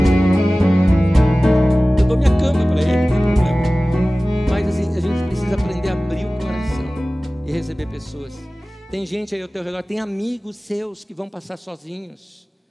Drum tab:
HH |xxxxxxxx|xxxxxxxx|xxxxxxxx|xxxxxxxx|
SD |r---r--r|--r--r--|r---r--r|--r--r--|
BD |o--oo--o|o---o---|o---o---|o---o---|

HH |xxxxxxxx|
SD |r---r--r|
BD |o--oo--o|